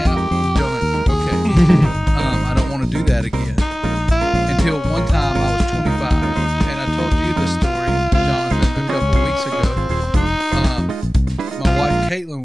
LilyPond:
<<
  \new Staff \with { instrumentName = "Clean electric guitar" } { \time 4/4 \key f \minor \tempo 4 = 119 r16 <aes ees' g' bes'>16 <aes ees' g' c''>16 r16 <aes ees' g' bes'>16 r8 <aes ees' g' bes'>16 r8 <aes ees' g' bes'>16 r8 <aes ees' g' bes'>16 <g c' ees' bes'>16 r16 | r16 <g c' ees' bes'>16 <g c' ees' c''>16 r16 <g c' ees' bes'>16 r8 <g c' ees' bes'>16 r8 <g c' ees' bes'>16 r8. <aes des' f' bes'>16 r16 | r16 <aes des' f' bes'>16 <aes des' f' c''>16 r16 <aes des' f' bes'>16 r8 <aes des' f' bes'>16 r8 <aes des' f' bes'>16 r8. <aes des' f' bes'>16 r16 | r16 <aes des' f' bes'>16 <aes des' f' c''>16 r16 <aes des' f' bes'>16 r8 <aes des' f' bes'>16 r8 <aes des' f' bes'>16 r8. <aes des' f' bes'>16 r16 |
<c' f' aes' c''>16 r8 <c' f' aes' c''>16 r8 <c' f' aes' ees''>16 r16 <c' f' aes' c''>16 r8 <c' f' aes' ees''>16 r16 <c' f' aes' c''>16 <c' f' aes' c''>16 r16 | <aes ees' f' c''>16 r8 <aes ees' f' c''>16 r8 <aes ees' f' ees''>16 r8. <aes ees' f' c''>16 <aes ees' f' ees''>16 r16 <aes ees' f' c''>16 <aes d' f' bes'>16 r16 | }
  \new Staff \with { instrumentName = "Tenor saxophone" } { \time 4/4 \key f \minor g'4 bes'4 aes'8. g'8. ees'8~ | ees'4. r4. ees'4 | f'4 des'4 f'4. ees'8~ | ees'2. f'4 |
f'8. ees'8. des'4. c'4 | ees'4. r4. f'4 | }
  \new Staff \with { instrumentName = "Fingered electric bass" } { \clef bass \time 4/4 \key f \minor f,8 f,8. r16 ees,8 ees,8 f,8 r16 aes,16 aes,,16 g,,16 | aes,,8 aes,,8. r16 bes,,8 c,8 c,8 r8 bes,,8~ | bes,,8 bes,,8. r16 bes,,8 aes,,8 aes,,8 r16 bes,,16 des,16 d,16 | ees,8 ees,8. r16 ees,8 ees,8 f,8 r8 c,8 |
des,8 r16 des,16 r16 des16 r16 des,16 c,8 r8. aes,,16 ees,,16 e,,16 | f,,8 r16 f,,16 r16 f,16 r16 bes,,16 c,8 r8 c,8 bes,,8 | }
  \new DrumStaff \with { instrumentName = "Drums" } \drummode { \time 4/4 <hh bd>16 hh16 hho16 hh16 <hc bd sn>16 hh16 hho16 hh16 <hh bd>16 <hh sn>16 hho16 hh16 <hc bd sn>16 hh16 hho16 hh16 | <hh bd>16 hh16 hho16 hh16 <hc bd sn>16 hh16 hho16 hh16 <hh bd>16 <hh sn>16 hho16 hh16 <hc bd sn>16 hh16 hho16 hh16 | <hh bd>16 hh16 hho16 hh16 <hc bd sn>16 hh16 hho16 hh16 <hh bd>16 hh16 hho16 hh16 <hc bd sn>16 hh16 hho16 hh16 | <hh bd>16 hh16 hho16 hh16 <hc bd sn>16 hh16 hho16 hh16 <hh bd>16 <hh sn>16 hho16 hh16 <hc bd sn>16 hh16 hho16 hh16 |
<cymc bd>16 hh16 hho16 hh16 <hc bd sn>16 hh16 hho16 hh16 <hh bd>16 hh16 hho16 hh16 <hc bd sn>16 hh16 hho16 hh16 | <hh bd>16 hh16 hho16 hh16 <hc bd sn>16 hh16 hho16 hh16 <hh bd>16 <hh sn>16 hho16 hh16 <hc bd sn>16 hh16 hho16 hh16 | }
>>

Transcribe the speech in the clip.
out. I'm done. Okay um, I don't want to do that again. Until one time I was 25, and I told you this story, Jonathan, a couple weeks ago. Um, my wife Caitlin